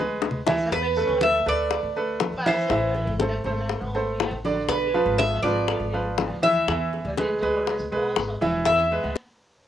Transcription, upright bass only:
0.00 0.68 D2 medium
0.71 1.07 E2 loud
1.09 1.44 D2 medium
1.46 1.82 D2 medium
1.83 2.31 D2 medium
2.33 2.68 E3 medium
2.70 3.06 A1 loud
3.07 3.43 G#1 medium
3.44 3.80 G#1 medium
3.81 4.29 G#1 medium
4.31 4.67 A1 medium
4.68 5.04 B1 medium
5.06 5.41 G#1 medium
5.43 5.79 G#1 medium
5.80 6.28 G#1 medium
6.30 6.66 D2 medium
6.68 7.03 E2 loud
7.05 7.40 D2 medium
7.42 7.78 D2 medium
7.80 7.91 D2 medium
7.92 8.14 B1 medium
8.17 8.39 G#1 medium
8.41 8.64 E1 medium
8.66 9.02 E2 medium
9.04 9.17 D2 medium

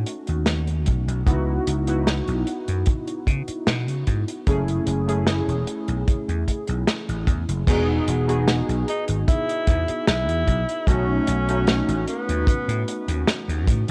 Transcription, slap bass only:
0.28 0.88 D#2 medium
0.88 1.03 B1 medium
1.08 1.23 B1 medium
1.27 1.58 C#2 loud
1.67 2.20 C#2 medium
2.28 2.43 B1 loud
2.68 2.83 F#2 medium
3.27 3.43 C#3 loud
3.48 muted slap bass stroke soft
3.68 3.88 B2 loud
3.88 4.03 C#3 medium
4.07 4.23 G#2 medium
4.47 4.78 F#1 loud
4.87 5.40 F#1 medium
5.48 5.63 E1 loud
5.88 6.03 B1 medium
6.28 6.43 E2 medium
6.69 6.83 B1 medium
7.09 7.27 A1 medium
7.27 7.43 E2 medium
7.49 7.63 F#1 medium
7.67 7.98 E1 loud
8.08 8.60 E1 medium
8.69 8.83 B1 loud
9.09 9.23 G#1 medium
9.68 9.83 E2 loud
9.89 muted slap bass stroke soft
10.08 10.28 B1 loud
10.28 10.43 E2 medium
10.48 10.63 B1 loud
10.87 11.18 B1 loud
11.28 11.81 B1 medium
11.88 12.03 A1 loud
12.29 12.43 D#2 medium
12.68 12.83 A2 medium
13.08 13.23 D#2 medium
13.48 13.67 D#2 medium
13.67 13.83 A2 loud

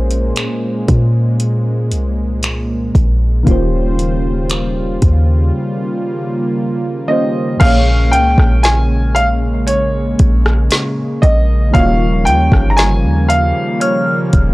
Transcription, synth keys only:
0.00 3.41 A#2 medium
0.00 3.42 A#3 medium
0.00 3.43 C#4 medium
0.00 3.44 G#4 medium
0.00 3.45 C5 medium
3.43 7.03 D#3 medium
3.43 7.04 A#3 medium
3.43 7.05 C#4 medium
3.48 7.05 F4 medium
3.48 7.06 G4 medium
3.48 7.07 C5 medium
7.07 7.60 D#3 medium
7.07 7.58 A#3 soft
7.07 7.60 C#4 medium
7.07 7.61 F4 medium
7.07 7.62 G4 soft
7.12 7.62 C5 medium
7.57 11.69 A#2 medium
7.57 11.70 A#3 medium
7.57 11.71 C#4 medium
7.63 11.72 G#4 medium
7.63 11.73 C#5 medium
11.71 14.53 D#3 medium
11.71 14.53 A#3 medium
11.71 14.53 C#4 medium
11.76 14.53 F4 medium
11.76 11.82 F#4 soft
11.76 14.53 C#5 medium
11.84 14.53 G3 medium

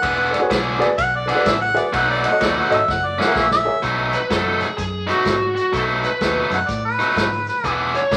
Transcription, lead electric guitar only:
4.14 4.31 B4 medium
4.31 4.62 A4 loud
4.62 4.76 G#4 medium
4.78 5.10 G#4 medium
5.09 5.54 F#4 medium
5.55 5.71 F#4 medium
5.74 5.82 A4 medium
6.05 6.48 B4 medium
7.95 8.16 C#5 loud

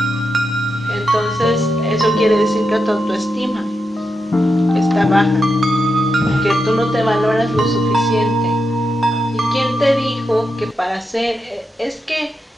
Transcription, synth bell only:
0.00 0.13 F6 loud
0.35 1.09 F6 loud
1.08 1.97 C#6 loud
2.01 3.05 C6 medium
5.42 5.61 D6 medium
5.63 6.15 D#6 loud
6.14 6.47 F6 loud
6.50 7.61 D6 loud
7.59 7.92 C6 medium
7.95 9.02 A#5 loud
9.03 9.17 A#5 medium
9.39 10.43 D6 medium

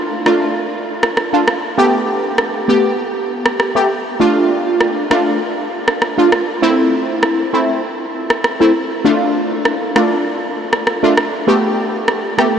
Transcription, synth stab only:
0.00 0.19 A3 medium
0.00 0.19 D4 medium
0.00 0.19 F4 loud
0.26 0.54 A3 medium
0.26 0.54 D4 medium
0.26 0.54 F4 medium
1.33 1.44 A3 medium
1.33 1.45 D4 medium
1.33 1.45 F4 medium
1.78 2.62 A3 medium
1.78 2.62 B3 medium
1.78 2.62 G4 loud
2.68 2.96 A3 medium
2.68 2.97 B3 medium
2.68 2.97 G4 medium
3.75 3.87 A3 medium
3.75 3.87 B3 medium
3.75 3.87 G4 medium
4.20 5.04 A3 medium
4.20 5.04 D4 medium
4.20 5.04 F4 loud
5.10 5.39 A3 medium
5.10 5.39 D4 medium
5.10 5.39 F4 medium
6.18 6.29 A3 medium
6.18 6.29 D4 medium
6.18 6.30 F4 medium
6.62 7.46 A3 medium
6.62 7.47 C4 medium
6.62 7.47 E4 loud
7.53 7.81 A3 medium
7.53 7.81 C4 medium
7.53 7.82 E4 medium
8.60 8.72 A3 medium
8.60 8.72 C4 medium
8.60 8.72 E4 medium
9.04 9.89 A3 medium
9.04 9.89 D4 medium
9.04 9.89 F4 loud
9.96 10.24 A3 medium
9.96 10.24 D4 medium
9.96 10.24 F4 medium
11.03 11.14 A3 medium
11.03 11.14 D4 medium
11.03 11.15 F4 medium
11.47 12.31 A3 medium
11.47 12.32 B3 medium
11.47 12.32 G4 loud
12.38 12.58 A3 medium
12.38 12.58 B3 medium
12.38 12.58 G4 medium

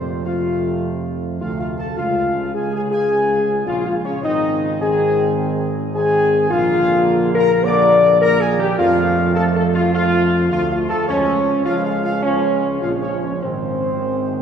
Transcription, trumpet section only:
0.00 0.22 C5 medium
0.25 1.08 F5 medium
1.41 1.59 F5 medium
1.60 1.69 F5 medium
1.79 1.97 A5 medium
1.97 2.50 F5 medium
2.55 2.73 G#5 medium
2.75 2.83 G#5 medium
2.93 3.63 G#5 loud
3.68 3.76 F5 medium
3.85 3.94 F5 medium
4.05 4.23 C#5 medium
4.23 4.78 D#5 medium
4.81 5.62 G#5 medium
5.96 6.48 G#5 loud
6.53 7.34 F5 loud
7.38 7.51 A#5 loud
7.66 8.19 D6 loud
8.23 8.41 A#5 loud
8.40 8.59 G#5 medium
8.61 8.78 G5 medium
8.79 9.32 F5 loud
9.35 9.44 A5 loud
9.54 9.63 A5 medium
9.74 9.92 F5 medium
9.94 10.48 F5 loud
10.50 10.69 F5 loud
10.70 10.79 F5 medium
10.89 11.07 A5 medium
11.07 11.62 C#5 loud
11.65 11.84 F5 loud
11.85 12.03 F5 medium
12.04 12.23 F5 medium
12.24 12.79 C#5 medium
12.82 12.91 F5 medium
13.01 13.21 C#5 medium
13.22 13.42 C#5 medium
13.42 14.41 C5 medium

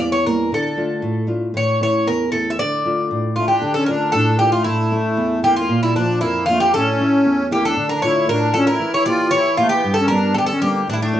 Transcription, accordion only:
3.37 3.49 A3 medium
3.51 3.75 D4 medium
3.77 3.88 C#4 medium
3.89 4.13 D4 medium
4.16 4.39 D4 medium
4.41 4.53 A#3 medium
4.53 4.64 A3 medium
4.65 5.40 A3 medium
5.45 5.56 A#3 medium
5.57 5.81 A#3 medium
5.83 5.95 G3 medium
5.97 6.21 F3 medium
6.22 6.46 A#3 medium
6.50 6.61 A3 medium
6.63 6.74 A#3 medium
6.76 7.48 C#4 medium
7.53 7.64 A#3 medium
7.66 7.89 D4 medium
7.92 8.03 D4 medium
8.06 8.28 E4 medium
8.33 8.55 D4 medium
8.57 8.68 C#4 medium
8.69 8.92 E4 medium
8.96 9.06 E4 medium
9.08 9.31 F4 medium
9.35 9.58 E4 medium
9.60 9.71 A3 medium
9.74 9.96 B3 medium
10.00 10.10 C#4 medium
10.12 10.35 D4 medium
10.37 10.42 D4 medium
10.41 10.47 B3 medium
10.51 10.62 C#4 medium
10.63 10.86 A#3 medium
10.88 10.94 A3 medium
10.93 11.00 G3 medium
11.02 11.20 A3 medium

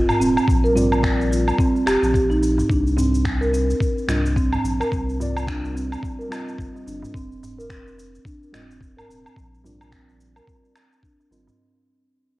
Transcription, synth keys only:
0.73 1.82 G3 medium
0.73 1.83 C4 medium
0.73 1.83 F4 medium
0.73 1.84 A#4 medium
0.77 1.84 D5 medium
4.07 4.18 G3 medium
4.07 4.18 C4 medium
4.07 4.18 F4 medium
4.07 4.19 A#4 medium
4.07 4.19 D#5 medium
5.18 6.27 G3 medium
5.18 6.28 C4 medium
5.18 6.28 F4 medium
5.18 6.28 A#4 medium
5.18 6.29 D5 medium
6.28 7.11 G3 medium
6.28 7.12 C4 medium
6.28 7.12 F4 medium
6.28 7.13 A#4 medium
6.28 7.13 D#5 medium
8.52 8.62 G3 medium
8.52 8.63 C4 medium
8.52 8.63 F4 medium
8.52 8.63 A#4 medium
8.52 8.63 D#5 medium
9.62 10.71 G3 medium
9.62 10.72 C4 medium
9.62 10.73 F4 medium
9.62 10.73 A#4 medium
9.66 10.73 D5 medium
11.30 11.57 G3 medium
11.30 11.57 C4 medium
11.30 11.57 F4 medium
11.30 11.57 A#4 medium
11.30 11.58 D#5 medium

